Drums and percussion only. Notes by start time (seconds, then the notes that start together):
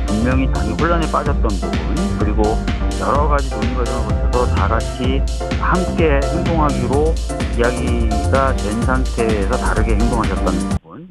0.08 open hi-hat
0.32 kick
0.55 open hi-hat
0.79 kick, snare
1.02 open hi-hat
1.26 kick
1.50 open hi-hat
1.73 kick, snare
1.97 open hi-hat
2.20 kick
2.44 open hi-hat
2.68 kick, snare
2.91 open hi-hat
3.15 kick
3.39 open hi-hat
3.62 kick, snare
3.86 open hi-hat
4.10 kick
4.33 open hi-hat
4.57 kick, snare
4.80 open hi-hat
5.04 kick
5.28 open hi-hat
5.51 kick, snare
5.75 open hi-hat
5.98 kick
6.22 open hi-hat
6.46 kick, snare
6.69 open hi-hat
6.93 kick, closed hi-hat, cabasa
7.05 snare, closed hi-hat, cabasa
7.17 closed hi-hat, open hi-hat
7.29 closed hi-hat, cabasa
7.40 kick, snare, closed hi-hat, cabasa
7.53 closed hi-hat, cabasa
7.64 closed hi-hat, open hi-hat
7.77 closed hi-hat, cabasa
7.87 kick, closed hi-hat, cabasa
8.00 closed hi-hat, cabasa
8.11 closed hi-hat, open hi-hat
8.24 closed hi-hat, cabasa
8.35 kick, snare, closed hi-hat, cabasa
8.47 closed hi-hat, cabasa
8.58 closed hi-hat, open hi-hat
8.71 closed hi-hat, cabasa
8.82 kick, closed hi-hat, cabasa
8.95 snare, closed hi-hat, cabasa
9.05 snare, closed hi-hat, open hi-hat
9.18 closed hi-hat, cabasa
9.29 kick, snare, closed hi-hat, cabasa
9.42 closed hi-hat, cabasa
9.53 closed hi-hat, open hi-hat
9.65 snare, closed hi-hat, cabasa
9.76 kick, closed hi-hat, cabasa
9.89 closed hi-hat, cabasa
10.00 snare, closed hi-hat, open hi-hat
10.13 closed hi-hat, cabasa
10.24 kick, snare, closed hi-hat, cabasa
10.36 closed hi-hat, cabasa
10.46 closed hi-hat, open hi-hat
10.59 closed hi-hat, cabasa
10.71 kick, closed hi-hat, cabasa